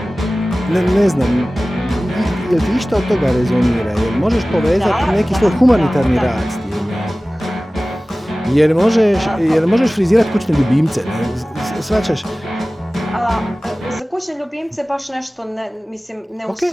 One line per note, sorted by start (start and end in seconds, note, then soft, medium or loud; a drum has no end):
0.01 0.18 F#1 medium
0.01 0.15 F#2 medium
0.01 0.15 C#3 medium
0.01 0.12 F#4 medium
0.01 0.11 A4 medium
0.01 0.12 C#5 medium
0.17 0.50 A1 medium
0.17 0.52 A2 loud
0.17 0.52 E3 loud
0.17 0.53 A3 loud
0.17 0.29 E4 medium
0.17 0.29 A4 medium
0.17 0.30 E5 loud
0.17 kick loud
0.17 snare loud
0.17 crash medium
0.37 0.47 E4 medium
0.37 0.48 A4 medium
0.37 0.47 E5 medium
0.52 0.69 F#1 medium
0.52 0.69 F#2 loud
0.52 0.69 C#3 loud
0.52 0.70 F#3 loud
0.52 0.64 F#4 loud
0.52 0.64 A4 medium
0.52 0.65 C#5 loud
0.52 kick loud
0.52 snare loud
0.52 clap loud
0.52 crash medium
0.70 0.87 A1 medium
0.70 0.87 A2 loud
0.70 0.87 E3 loud
0.70 0.88 A3 loud
0.70 0.81 F#4 medium
0.70 0.80 A4 medium
0.70 0.81 E5 medium
0.87 1.04 F#1 loud
0.87 1.03 F#2 loud
0.87 1.04 C#3 loud
0.87 1.05 F#3 loud
0.87 0.98 F#4 loud
0.87 0.99 A4 loud
0.87 0.99 B4 loud
0.87 kick loud
0.87 snare loud
0.87 crash medium
1.05 1.21 F#1 medium
1.05 1.18 F#2 medium
1.05 1.19 C#3 medium
1.05 1.16 F#4 loud
1.05 1.17 A4 loud
1.05 1.16 C#5 loud
1.22 1.38 G#1 medium
1.22 1.39 G#2 medium
1.22 1.39 D#3 loud
1.22 1.39 G#3 loud
1.22 1.33 F#4 medium
1.22 1.33 A4 medium
1.22 1.34 E5 medium
1.22 kick loud
1.22 snare loud
1.22 clap loud
1.22 crash medium
1.40 1.55 F#1 medium
1.40 1.53 F#2 medium
1.40 1.54 C#3 medium
1.40 1.51 F#4 medium
1.40 1.50 A4 medium
1.40 1.50 C#5 medium
1.56 1.73 F#1 loud
1.56 1.73 F#2 medium
1.56 1.74 C#3 medium
1.56 1.74 F#3 loud
1.56 1.68 F#4 medium
1.56 1.68 A4 medium
1.56 1.68 C#5 medium
1.56 kick loud
1.56 snare loud
1.56 crash medium
1.75 1.90 B1 loud
1.75 1.91 B2 medium
1.75 1.91 F#3 loud
1.75 1.92 B3 medium
1.75 1.86 F#4 medium
1.75 1.86 A4 medium
1.75 1.86 C#5 loud
1.90 2.07 F#1 medium
1.90 2.06 F#2 medium
1.90 2.06 C#3 medium
1.90 2.02 F#4 loud
1.90 2.03 A4 loud
1.90 2.03 B4 loud
1.90 kick loud
1.90 snare loud
1.90 clap loud
1.90 crash medium
2.08 2.24 F#1 medium
2.08 2.25 F#2 medium
2.08 2.25 C#3 loud
2.08 2.26 F#3 loud
2.08 2.19 F#4 medium
2.08 2.19 A4 medium
2.08 2.19 C#5 medium
2.25 2.41 F#1 medium
2.25 2.42 F#2 loud
2.25 2.43 C#3 loud
2.25 2.43 F#3 loud
2.25 2.36 F#4 loud
2.25 2.36 A4 loud
2.25 2.37 B4 loud
2.25 kick loud
2.25 snare loud
2.25 crash medium
2.43 2.59 F#1 medium
2.43 2.57 F#2 medium
2.43 2.58 C#3 medium
2.43 2.53 F#4 loud
2.43 2.53 A4 loud
2.43 2.53 C#5 loud
2.59 2.76 G#1 medium
2.59 2.77 G#2 medium
2.59 2.77 D#3 loud
2.59 2.78 G#3 loud
2.59 2.71 F#4 medium
2.59 2.71 A4 medium
2.59 2.71 C#5 medium
2.59 kick loud
2.59 snare loud
2.59 clap medium
2.59 crash medium
2.77 2.93 F#1 medium
2.77 2.91 F#2 medium
2.77 2.91 C#3 medium
2.77 2.89 F#4 medium
2.77 2.89 A4 medium
2.77 2.89 C#5 loud
2.94 3.10 F#1 loud
2.94 3.11 F#2 loud
2.94 3.12 C#3 medium
2.94 3.12 F#3 loud
2.94 3.05 F#4 medium
2.94 3.05 A4 medium
2.94 3.05 E5 loud
2.94 kick loud
2.94 snare loud
2.94 crash medium
3.10 3.27 B1 medium
3.10 3.28 B2 medium
3.10 3.29 F#3 loud
3.10 3.29 B3 loud
3.10 3.21 F#4 medium
3.10 3.21 A4 medium
3.10 3.21 B4 loud
3.28 3.44 F#1 medium
3.28 3.43 F#2 medium
3.28 3.43 C#3 medium
3.28 3.39 F#4 loud
3.28 3.39 A4 medium
3.28 3.39 E5 loud
3.28 kick loud
3.28 snare loud
3.28 clap loud
3.28 crash medium
3.46 3.62 F#1 medium
3.46 3.62 F#2 medium
3.46 3.63 C#3 loud
3.46 3.63 F#3 loud
3.46 3.56 F#4 medium
3.46 3.56 A4 medium
3.46 3.57 B4 medium
3.61 3.79 E1 medium
3.61 3.78 E2 loud
3.61 3.79 B2 loud
3.61 3.80 E3 loud
3.61 3.72 E4 loud
3.61 3.73 B4 loud
3.61 3.72 E5 loud
3.61 kick loud
3.61 snare loud
3.61 crash medium
3.77 3.96 E1 medium
3.77 3.93 E2 medium
3.77 3.94 B2 medium
3.77 3.89 E4 loud
3.77 3.90 B4 loud
3.77 3.89 E5 loud
3.95 4.13 F#1 medium
3.95 4.14 F#2 medium
3.95 4.14 C#3 loud
3.95 4.07 E4 medium
3.95 4.07 B4 medium
3.95 4.07 D5 loud
3.95 kick loud
3.95 snare loud
3.95 clap medium
3.95 crash medium
3.99 4.15 F#3 loud
4.13 4.30 E1 medium
4.13 4.28 E2 medium
4.13 4.28 B2 medium
4.13 4.24 E4 medium
4.13 4.25 B4 medium
4.13 4.25 C#5 medium
4.30 4.47 E1 loud
4.30 4.48 E2 loud
4.30 4.49 B2 loud
4.30 4.49 E3 loud
4.30 4.41 E4 medium
4.30 4.41 B4 medium
4.30 4.42 E5 loud
4.30 kick loud
4.30 snare loud
4.30 crash medium
4.47 4.65 A1 medium
4.47 4.66 A2 medium
4.47 4.66 E3 medium
4.47 4.58 E4 medium
4.47 4.58 B4 medium
4.47 4.59 E5 loud
4.51 4.66 A3 medium
4.63 4.82 E1 medium
4.63 4.80 E2 medium
4.63 4.80 B2 medium
4.63 4.75 E4 loud
4.63 4.75 B4 loud
4.63 4.75 E5 loud
4.63 kick loud
4.63 snare loud
4.63 clap loud
4.63 crash medium
4.82 4.99 E1 medium
4.82 4.99 E2 medium
4.82 5.00 B2 medium
4.82 5.01 E3 loud
4.82 4.93 E4 medium
4.82 4.93 B4 medium
4.82 4.93 E5 medium
4.98 5.16 E1 medium
4.98 5.17 E2 loud
4.98 5.09 E4 loud
4.98 5.09 B4 loud
4.98 5.10 E5 loud
4.98 kick loud
4.98 snare medium
5.02 5.18 B2 loud
5.02 5.18 E3 loud
5.16 5.34 E1 medium
5.16 5.32 E2 medium
5.16 5.32 B2 medium
5.16 5.27 E4 loud
5.16 5.28 B4 loud
5.16 5.27 E5 loud
5.16 snare medium
5.33 5.51 F#1 loud
5.33 5.51 F#2 loud
5.33 5.52 C#3 loud
5.33 5.52 F#3 loud
5.33 5.44 E4 medium
5.33 5.45 B4 medium
5.33 5.44 F#5 loud
5.33 kick loud
5.33 clap loud
5.51 5.68 E1 medium
5.51 5.65 E2 medium
5.51 5.66 B2 medium
5.51 5.62 E4 medium
5.51 5.62 B4 medium
5.51 5.62 F#5 loud
5.51 clap medium
5.51 high tom medium
5.69 6.01 F#1 medium
5.69 6.03 F#2 medium
5.69 6.03 C#3 loud
5.69 6.04 F#3 loud
5.69 5.80 F#4 medium
5.69 5.79 C#5 medium
5.69 5.80 F#5 medium
5.69 kick loud
5.69 mid tom medium
5.88 5.98 F#4 medium
5.88 5.97 C#5 medium
5.88 5.98 F#5 medium
6.03 6.19 E1 medium
6.03 6.20 E2 medium
6.03 6.20 B2 loud
6.03 6.21 E3 loud
6.03 6.14 E4 loud
6.03 6.14 B4 loud
6.03 6.11 E5 loud
6.03 6.12 F#5 medium
6.03 kick loud
6.03 clap medium
6.03 floor tom loud
6.12 6.20 E5 medium
6.20 6.37 F#1 medium
6.20 6.36 F#2 loud
6.20 6.37 C#3 loud
6.20 6.38 F#3 loud
6.20 6.31 E4 medium
6.20 6.31 B4 medium
6.20 6.31 E5 medium
6.20 floor tom medium
6.37 6.49 F#1 medium
6.37 6.51 F#2 medium
6.37 6.52 C#3 loud
6.37 6.52 F#3 loud
6.37 6.52 A3 loud
6.37 6.53 C#4 loud
6.37 6.49 F#4 loud
6.37 6.53 F#4 loud
6.37 6.48 A4 medium
6.37 6.48 C#5 loud
6.37 kick loud
6.37 snare loud
6.37 crash loud
6.55 6.66 F#1 medium
6.55 6.66 F#4 medium
6.55 6.66 A4 medium
6.55 6.66 E5 medium
6.71 6.94 F#1 medium
6.71 6.82 F#4 loud
6.71 6.83 A4 loud
6.71 6.83 C#5 loud
6.71 snare loud
6.71 clap medium
6.71 open hi-hat medium
6.88 7.03 F#2 loud
6.88 7.04 C#3 medium
6.88 7.04 F#3 medium
6.88 7.04 A3 loud
6.88 7.00 F#4 medium
6.88 6.99 A4 medium
6.88 7.00 B4 medium
6.93 7.05 C#4 loud
6.93 7.05 F#4 loud
7.06 7.18 F#1 medium
7.06 7.17 F#4 medium
7.06 7.18 A4 medium
7.06 7.18 C#5 medium
7.06 snare loud
7.06 open hi-hat medium
7.24 7.35 E2 medium
7.24 7.36 F#4 medium
7.24 7.36 A4 medium
7.24 7.36 B4 medium
7.41 7.52 F#1 medium
7.41 7.55 F#2 loud
7.41 7.55 C#3 medium
7.41 7.55 F#3 medium
7.41 7.56 A3 loud
7.41 7.56 C#4 loud
7.41 7.52 F#4 loud
7.41 7.57 F#4 medium
7.41 7.52 A4 medium
7.41 7.52 B4 loud
7.41 snare loud
7.41 clap loud
7.41 open hi-hat medium
7.58 7.70 F#2 medium
7.58 7.69 F#4 medium
7.58 7.69 A4 medium
7.58 7.69 C#5 medium
7.74 7.99 F#1 medium
7.74 7.89 F#2 loud
7.74 7.90 C#3 loud
7.74 7.90 F#3 loud
7.74 7.90 A3 loud
7.74 7.90 C#4 loud
7.74 7.86 F#4 loud
7.74 7.91 F#4 loud
7.74 7.86 A4 medium
7.74 7.86 C#5 loud
7.74 kick loud
7.74 snare loud
7.74 open hi-hat medium
7.93 8.04 F#4 medium
7.93 8.04 A4 medium
7.93 8.04 C#5 loud
8.10 8.21 F#1 medium
8.10 8.21 F#4 loud
8.10 8.22 A4 loud
8.10 8.22 E5 loud
8.10 snare loud
8.10 clap medium
8.10 open hi-hat medium
8.26 8.39 F#1 medium
8.26 8.42 F#2 medium
8.26 8.42 C#3 medium
8.26 8.43 F#3 medium
8.26 8.43 A3 medium
8.26 8.38 F#4 medium
8.26 8.38 A4 medium
8.26 8.38 C#5 medium
8.30 8.43 C#4 medium
8.30 8.43 F#4 loud
8.45 8.56 E1 medium
8.45 8.56 F#4 medium
8.45 8.56 A4 medium
8.45 8.56 C#5 medium
8.45 snare loud
8.45 open hi-hat medium
8.62 8.73 F#1 medium
8.62 8.73 F#4 medium
8.62 8.74 A4 medium
8.62 8.73 B4 medium
8.79 8.93 F#2 loud
8.79 8.91 F#2 medium
8.79 8.94 C#3 loud
8.79 8.94 F#3 loud
8.79 8.95 A3 loud
8.79 8.95 C#4 loud
8.79 8.90 F#4 loud
8.79 8.90 A4 medium
8.79 8.90 E5 loud
8.79 snare loud
8.79 clap medium
8.79 open hi-hat medium
8.84 8.96 F#4 loud
8.97 9.08 F#1 medium
8.97 9.08 F#4 medium
8.97 9.08 A4 medium
8.97 9.08 C#5 medium
9.14 9.26 F#1 medium
9.14 9.28 F#2 loud
9.14 9.29 C#3 medium
9.14 9.29 F#3 loud
9.14 9.29 A3 loud
9.14 9.30 C#4 loud
9.14 9.25 F#4 loud
9.14 9.30 F#4 loud
9.14 9.25 A4 medium
9.14 9.25 B4 loud
9.14 kick loud
9.14 snare loud
9.14 open hi-hat medium
9.29 9.44 F#1 medium
9.29 9.41 F#4 medium
9.29 9.41 A4 medium
9.29 9.41 B4 medium
9.48 9.72 F#1 medium
9.48 9.59 F#4 loud
9.48 9.59 A4 medium
9.48 9.60 C#5 loud
9.48 snare loud
9.48 clap medium
9.48 open hi-hat medium
9.66 9.80 F#2 medium
9.66 9.81 C#3 medium
9.66 9.81 F#3 medium
9.66 9.82 A3 medium
9.66 9.82 C#4 medium
9.66 9.77 F#4 medium
9.66 9.82 F#4 medium
9.66 9.77 A4 medium
9.66 9.77 B4 medium
9.84 9.96 F#1 medium
9.84 9.94 F#4 medium
9.84 9.95 A4 medium
9.84 9.95 C#5 medium
9.84 snare loud
9.84 open hi-hat medium
10.01 10.13 E2 medium
10.01 10.12 F#4 medium
10.01 10.12 A4 medium
10.01 10.12 C#5 medium
10.17 10.30 F#1 medium
10.17 10.32 F#2 medium
10.17 10.33 C#3 loud
10.17 10.33 F#3 loud
10.17 10.34 A3 medium
10.17 10.29 F#4 loud
10.17 10.29 A4 medium
10.17 10.29 C#5 loud
10.17 snare loud
10.17 clap loud
10.17 open hi-hat medium
10.21 10.34 C#4 loud
10.21 10.34 F#4 loud
10.35 10.48 F#2 medium
10.35 10.46 F#4 medium
10.35 10.46 A4 medium
10.35 10.46 C#5 medium
10.52 10.76 F#1 medium
10.52 10.67 F#2 medium
10.52 10.67 C#3 loud
10.52 10.67 F#3 loud
10.52 10.68 A3 loud
10.52 10.68 C#4 loud
10.52 10.64 F#4 loud
10.52 10.68 F#4 loud
10.52 10.64 A4 medium
10.52 10.64 C#5 loud
10.52 kick loud
10.52 snare loud
10.52 open hi-hat medium
10.71 10.81 F#4 medium
10.71 10.81 A4 medium
10.71 10.81 C#5 medium
10.87 11.00 F#1 medium
10.87 10.99 F#4 loud
10.87 10.99 A4 medium
10.87 10.99 C#5 loud
10.87 snare loud
10.87 clap medium
10.87 open hi-hat medium
11.05 11.17 F#1 medium
11.05 11.19 F#2 medium
11.05 11.19 C#3 medium
11.05 11.20 F#3 medium
11.05 11.20 A3 medium
11.05 11.21 C#4 medium
11.05 11.16 F#4 medium
11.05 11.21 F#4 loud
11.05 11.17 A4 medium
11.05 11.16 C#5 medium
11.05 11.22 C#6 medium
11.22 11.34 E1 medium
11.22 11.34 F#4 medium
11.22 11.34 A4 medium
11.22 11.34 C#5 medium
11.22 11.39 A5 medium
11.22 snare loud
11.22 open hi-hat medium
11.39 11.51 F#1 medium
11.39 11.50 F#4 medium
11.39 11.50 A4 medium
11.39 11.51 C#5 medium
11.39 11.56 G#5 medium
11.56 11.70 F#2 medium
11.56 11.69 F#2 medium
11.56 11.71 C#3 medium
11.56 11.71 F#3 medium
11.56 11.72 A3 medium
11.56 11.72 C#4 medium
11.56 11.67 F#4 medium
11.56 11.72 F#4 loud
11.56 11.67 A4 medium
11.56 11.67 E5 loud
11.56 11.73 F#5 medium
11.56 snare medium
11.56 clap loud
11.73 11.86 F#1 medium
11.73 11.85 F#4 medium
11.73 11.85 A4 medium
11.73 11.85 C#5 medium
11.73 11.91 E5 medium
11.73 snare medium
11.90 12.03 F#1 medium
11.90 12.05 F#2 loud
11.90 12.06 C#3 loud
11.90 12.06 F#3 loud
11.90 12.06 A3 loud
11.90 12.06 C#4 loud
11.90 12.02 F#4 loud
11.90 12.03 A4 medium
11.90 12.03 C#5 loud
11.90 kick loud
11.90 snare loud
11.90 open hi-hat medium
11.95 12.07 F#4 loud
12.08 12.20 F#1 medium
12.08 12.19 F#4 medium
12.08 12.19 A4 medium
12.08 12.19 C#5 medium
12.24 12.49 F#1 medium
12.24 12.37 F#4 loud
12.24 12.37 A4 loud
12.24 12.37 C#5 loud
12.24 snare loud
12.24 clap loud
12.24 open hi-hat medium
12.43 12.57 F#2 medium
12.43 12.58 C#3 medium
12.43 12.58 F#3 medium
12.43 12.58 A3 medium
12.43 12.59 C#4 medium
12.43 12.54 F#4 medium
12.43 12.59 F#4 medium
12.43 12.54 A4 medium
12.43 12.54 B4 medium
12.59 12.72 F#1 medium
12.59 12.72 F#4 medium
12.59 12.72 A4 medium
12.59 12.72 B4 medium
12.59 snare loud
12.59 open hi-hat soft
12.78 12.89 E2 medium
12.78 12.89 F#4 medium
12.78 12.89 A4 medium
12.78 12.89 C#5 medium
12.94 13.07 F#1 medium
12.94 13.09 F#2 loud
12.94 13.09 C#3 loud
12.94 13.10 F#3 medium
12.94 13.10 A3 loud
12.94 13.10 C#4 loud
12.94 13.06 F#4 loud
12.94 13.07 A4 medium
12.94 13.07 C#5 loud
12.94 snare loud
12.94 clap medium
12.94 open hi-hat medium
12.99 13.11 F#4 loud
13.12 13.24 F#2 medium
13.12 13.23 F#4 medium
13.12 13.24 A4 medium
13.12 13.24 C#5 medium
13.29 13.52 F#1 medium
13.29 13.44 F#2 loud
13.29 13.44 C#3 loud
13.29 13.45 F#3 medium
13.29 13.45 A3 loud
13.29 13.45 C#4 loud
13.29 13.42 F#4 loud
13.29 13.45 F#4 loud
13.29 13.42 A4 loud
13.29 13.42 C#5 loud
13.29 kick loud
13.29 snare loud
13.29 open hi-hat medium
13.47 13.58 F#4 medium
13.47 13.58 A4 medium
13.47 13.58 C#5 loud
13.63 13.76 F#1 medium
13.63 13.74 F#4 loud
13.63 13.75 A4 loud
13.63 13.75 C#5 loud
13.63 snare loud
13.63 clap medium
13.63 open hi-hat medium
13.80 13.93 F#1 medium
13.80 13.96 F#2 medium
13.80 13.96 C#3 medium
13.80 13.97 F#3 medium
13.80 13.97 A3 medium
13.80 13.97 C#4 medium
13.80 13.92 F#4 medium
13.80 13.92 A4 medium
13.80 13.92 C#5 medium
13.85 13.97 F#4 medium
13.97 14.00 F#4 medium
13.97 14.00 A4 medium
13.97 14.00 C#5 medium